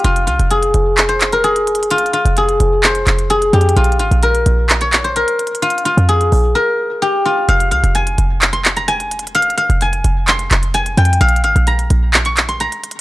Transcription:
Already playing: G4 A#4
0.04 F1 F4, closed hi-hat
0.16 closed hi-hat
0.27 C2 F4, closed hi-hat
0.39 F1, closed hi-hat
0.51 G#4, closed hi-hat
0.63 closed hi-hat
0.74 F1, closed hi-hat
0.97 clap, closed hi-hat
1.09 C5, closed hi-hat
1.21 clap, closed hi-hat
1.32 A#4, closed hi-hat
1.44 G#4, closed hi-hat
1.56 closed hi-hat
1.67 closed hi-hat
1.75 closed hi-hat
1.83 closed hi-hat
1.91 F4, closed hi-hat
1.98 closed hi-hat
2.06 closed hi-hat
2.13 F4, closed hi-hat
2.25 F1, closed hi-hat
2.37 G#4, closed hi-hat
2.49 closed hi-hat
2.60 F1, closed hi-hat
2.83 C5, clap, closed hi-hat
2.95 closed hi-hat
3.07 F1, clap, closed hi-hat
3.19 closed hi-hat
3.30 G#4, closed hi-hat
3.42 closed hi-hat
3.53 F2 G4, closed hi-hat
3.61 closed hi-hat
3.69 closed hi-hat
3.76 A#1 F4, closed hi-hat
3.84 closed hi-hat
3.92 closed hi-hat
3.99 G#1 F4, closed hi-hat
4.11 A#1, closed hi-hat
4.23 A#4, closed hi-hat
4.35 closed hi-hat
4.46 A#1, closed hi-hat
4.69 clap, closed hi-hat
4.81 C#5, closed hi-hat
4.93 clap, closed hi-hat
5.04 C5, closed hi-hat
5.16 A#4, closed hi-hat
5.28 closed hi-hat
5.39 closed hi-hat
5.47 closed hi-hat
5.55 closed hi-hat
5.62 F4, closed hi-hat
5.70 closed hi-hat
5.78 closed hi-hat
5.85 F4, closed hi-hat
5.97 F2, closed hi-hat
6.09 G#4, closed hi-hat
6.21 closed hi-hat
6.32 A#1, open hi-hat
6.55 A#4
7.02 G4
7.25 F4
7.49 F1 F5, closed hi-hat
7.60 closed hi-hat
7.71 C2 F5, closed hi-hat
7.84 F1, closed hi-hat
7.95 G#5, closed hi-hat
8.07 closed hi-hat
8.18 F1, closed hi-hat
8.42 clap, closed hi-hat
8.53 C6, closed hi-hat
8.65 clap, closed hi-hat
8.77 A#5, closed hi-hat
8.88 G#5, closed hi-hat
9.00 closed hi-hat
9.11 closed hi-hat
9.19 closed hi-hat
9.27 closed hi-hat
9.35 F5, closed hi-hat
9.42 closed hi-hat
9.50 closed hi-hat
9.57 F5, closed hi-hat
9.70 F1, closed hi-hat
9.81 G#5, closed hi-hat
9.93 closed hi-hat
10.04 F1, closed hi-hat
10.28 C6, clap, closed hi-hat
10.39 closed hi-hat
10.51 F1, clap, closed hi-hat
10.63 closed hi-hat
10.74 G#5, closed hi-hat
10.86 closed hi-hat
10.97 F2 G5, closed hi-hat
11.05 closed hi-hat
11.13 closed hi-hat
11.21 A#1 F5, closed hi-hat
11.29 closed hi-hat
11.36 closed hi-hat
11.44 G#1 F5, closed hi-hat
11.56 A#1, closed hi-hat
11.67 A#5, closed hi-hat
11.79 closed hi-hat
11.90 A#1, closed hi-hat
12.14 clap, closed hi-hat
12.25 C#6, closed hi-hat
12.37 clap, closed hi-hat
12.49 C6, closed hi-hat
12.60 A#5, closed hi-hat
12.72 closed hi-hat
12.84 closed hi-hat
12.91 closed hi-hat

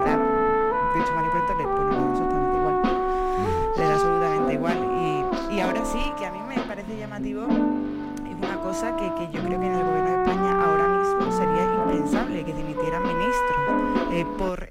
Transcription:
Already playing: F4
0.01 E3 B3
0.06 D2 C#4 A4, brush sweep
0.12 E4
0.72 B4
0.99 brush sweep, snare, hi-hat pedal
1.65 G4
1.91 A1 B3 D4 F#4, brush sweep, snare
2.84 G1, brush sweep, snare, hi-hat pedal
3.45 A4
3.76 A1 G4, brush sweep
4.35 G3 B3
4.42 C4 E4
4.69 F#4, brush sweep, snare, hi-hat pedal
5.31 E4, snare
5.58 F#3
5.62 D2 A3 C4 D4, brush sweep, snare
5.69 E4
6.56 brush sweep, snare, hi-hat pedal
6.87 C2
7.18 G#1
7.44 D3 A3
7.50 G1 B3, brush sweep, snare
7.56 D4
8.42 E4, brush sweep, snare, hi-hat pedal
9.34 B1, brush sweep, snare
9.43 F#4
10.26 F#2, brush sweep, snare, hi-hat pedal
10.33 G4
11.20 B1, brush sweep, snare
11.25 A4
11.77 F3 A3
11.84 C#4 D4
12.13 brush sweep, snare, hi-hat pedal
12.78 B4
13.04 E2, brush sweep, snare
13.67 G#3 B3 C4 D4
13.95 E4, brush sweep, snare, hi-hat pedal
14.28 D2
14.44 F#4

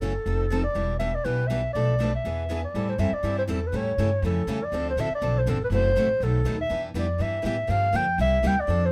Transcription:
Already playing: F#1 A4
0.01 C#3 E3 F#3 A3 C#4 E4 F#4 A4
0.26 F1 F3 C4 D#4 A4
0.50 F3 C4 D#4 A4
0.64 D5
0.75 E1 E3 G3 B3 D4 E4 G4 B4
0.99 E3 G3 B3 D4 E4 G4 B4 E5
1.15 D5
1.24 B1 E3 G3 B3 D4 E4 G4 B4
1.47 E3 G3 B3 D4 E4 G4 E5
1.51 B4
1.73 B1 B2 F3 A3 D4 A4 B4 D5
2.01 B2 F3 A3 D4 A4 B4
2.15 E5
2.25 E2 E3 B3 D4 G#4 B4
2.49 E3 B3 D4 G#4 B4
2.64 D5
2.74 A2 E3 G3 C4 E4 A4
2.89 C5
2.98 F#2 E3 G3 C4 E4 A4 E5
3.12 D5, muted upright bass stroke
3.23 G2 E3 G3 C4 E4 A4
3.38 C5
3.48 E2 E3 G3 C4 E4 A4
3.67 B4
3.72 A2 C#3 E3 G3 A3 C#4 E4 G4 A4
3.77 C#5
3.98 G2 C#3 E3 G3 A3 C#4 E4 G4 A4
4.22 F2 C#3 E3 G3 A3 C#4 E4 G4 A4
4.47 E2 C#3 E3 G3 A3 C#4 E4 G4 A4
4.64 D5
4.72 D2 D3 F3 C4 D4 A4
4.90 C5
4.96 A1 D3 F3 C4 D4 A4
5.00 E5
5.11 muted upright bass stroke
5.15 D5
5.21 B1 D3 F3 C4 D4 A4
5.38 C5
5.46 G1 D3 F3 C4 D4 A4
5.64 B4
5.70 F#1 C3 E3 F#3 A3 C4 E4 F#4 A4
5.75 C5
5.95 A1 C3 E3 F#3 A3 C4 E4 F#4 A4
6.20 B1 B2 D#3 F#3 A3 B3 D#4 F#4 A4
6.44 D#2 B2 D#3 F#3 A3 B3 D#4 F#4 A4
6.61 E5
6.70 E2 E3 G3 B3 D4 E4 G4 B4
6.94 F2 E3 G3 B3 D4 E4 G4 B4
6.98 D5
7.18 G2 E3 G3 B3 D4 E4 G4 B4 E5
7.42 A2 E3 G3 B3 D4 E4 B4 E5
7.46 G4
7.67 G2 D3 F3 A#3 D4 G4 F5
7.92 F2 D3 F3 A#3 D4 G4 G5
8.18 C2 C3 G3 A#3 E4 G4 E5
8.43 D2 C3 G3 A#3 E4 G4
8.47 G5
8.60 D5
8.67 F2 F3 C4 D4 A4
8.85 C5

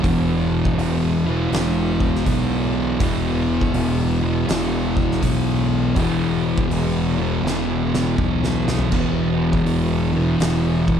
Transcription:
0.02 E1 E2 B2 E3, kick, open hi-hat
0.65 kick
0.77 E1, open hi-hat
1.26 E2 B2 E3
1.52 E1, snare, open hi-hat
2.00 kick
2.15 snare
2.26 B1, kick, open hi-hat
3.00 E1 E2 B2 E3, kick, open hi-hat
3.61 kick
3.74 E1, open hi-hat
4.21 E2 B2 E3
4.48 E1, snare, open hi-hat
4.97 kick
5.12 snare
5.22 B1, kick, open hi-hat
5.95 E1 E2 B2 E3, kick, open hi-hat
6.58 kick
6.70 E1, open hi-hat
7.18 E2 B2 E3
7.43 E1, snare
7.95 snare
8.18 B1, kick, mid tom
8.44 snare
8.68 snare
8.79 floor tom
8.91 E1 E2 B2 E3, kick, crash
9.53 kick
9.66 E1, open hi-hat
10.13 E2 B2 E3
10.40 E1, snare, open hi-hat
10.88 kick

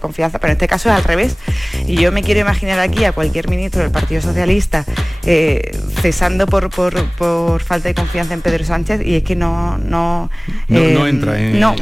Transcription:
0.48 C2, kick, cabasa
0.63 cabasa
0.73 open hi-hat, cabasa
0.87 E2, cabasa
0.98 kick, clap, cabasa
1.13 cabasa
1.23 C2, open hi-hat, cabasa
1.38 cabasa
1.48 kick, cabasa
1.63 cabasa
1.73 C2, open hi-hat, cabasa
1.88 cabasa
1.98 kick, clap, cabasa
2.12 G1, cabasa
2.23 E2, open hi-hat, cabasa
2.38 cabasa
2.48 C2, kick, cabasa
2.63 cabasa
2.73 clap, open hi-hat, cabasa
2.87 E2, cabasa
2.98 kick, clap, cabasa
3.13 cabasa
3.23 C2, open hi-hat, cabasa
3.38 cabasa
3.48 kick, cabasa
3.62 open hi-hat, cabasa
3.73 C2, open hi-hat, cabasa
3.87 kick, cabasa
3.97 kick, clap, cabasa
4.12 G1, cabasa
4.23 E2, open hi-hat, cabasa
4.38 cabasa
4.48 G1, kick, cabasa
4.63 cabasa
4.73 open hi-hat, cabasa
4.87 A#1, cabasa
4.98 kick, clap, cabasa
5.13 cabasa
5.23 G1, open hi-hat, cabasa
5.37 cabasa
5.48 kick, cabasa
5.62 cabasa
5.73 G1, open hi-hat, cabasa
5.87 cabasa
5.97 kick, clap, cabasa
6.12 D1, cabasa
6.23 A#1, open hi-hat, cabasa
6.38 cabasa
6.48 kick, cabasa
6.62 cabasa
6.72 clap, open hi-hat, cabasa
6.87 cabasa
6.98 kick, clap, cabasa
7.12 cabasa
7.23 open hi-hat, cabasa
7.38 cabasa
7.48 kick, cabasa
7.62 open hi-hat, cabasa
7.73 open hi-hat, cabasa
7.87 kick, cabasa
7.98 kick, clap, cabasa
8.13 cabasa
8.23 open hi-hat, cabasa
8.38 cabasa
8.48 G1, snare

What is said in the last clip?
confianza, pero en este caso es al revés. Y yo me quiero imaginar aquí a cualquier ministro del Partido Socialista eh, cesando por, por, por falta de confianza en Pedro Sánchez y es que no... No, No- no entra en- no,